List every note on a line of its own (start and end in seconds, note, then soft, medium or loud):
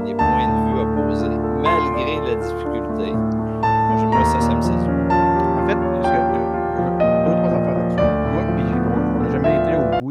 0.00 0.20 C2 soft
0.00 0.26 G2 soft
0.00 0.26 A#3 soft
0.00 0.26 E4 soft
0.00 0.25 A4 soft
0.00 0.25 A#4 soft
0.00 0.22 E5 medium
0.19 4.09 D2 soft
0.19 1.69 A5 medium
0.47 0.88 A2 soft
0.72 1.12 A3 soft
0.96 1.36 D4 soft
1.19 1.60 F4 soft
1.44 1.84 A4 soft
1.66 2.08 F4 soft
1.66 3.62 C6 medium
1.94 2.32 D5 soft
2.16 2.56 A4 soft
2.41 2.80 F4 soft
2.65 3.05 D4 soft
2.89 3.29 A3 soft
3.14 3.54 A2 soft
3.39 3.79 A3 soft
3.63 4.04 A2 soft
3.63 4.13 A5 medium
3.89 4.14 A3 soft
4.12 7.96 D#2 medium
4.12 5.10 A#5 medium
4.40 4.78 A#2 soft
4.65 5.02 F3 soft
4.88 5.26 C#4 soft
5.10 5.49 F4 soft
5.10 6.06 A5 medium
5.35 5.73 G4 soft
5.58 5.97 F4 medium
5.82 6.21 C#5 soft
6.04 6.44 F4 soft
6.04 7.02 G5 medium
6.29 6.68 G4 soft
6.54 6.93 F4 soft
6.78 7.17 F3 soft
7.00 7.42 A#2 soft
7.00 7.99 D#5 medium
7.26 7.65 F3 soft
7.50 7.90 A#2 soft
7.76 8.00 F3 soft
7.98 10.00 D2 medium
7.98 9.45 D5 medium
8.25 8.63 A2 soft
8.48 8.87 F3 soft
8.72 9.12 B3 soft
8.96 9.36 D4 soft
9.20 9.60 A4 soft
9.44 9.85 F4 soft
9.44 9.94 E5 medium
9.70 10.00 B4 soft
9.92 10.00 F4 soft
9.92 10.00 F5 medium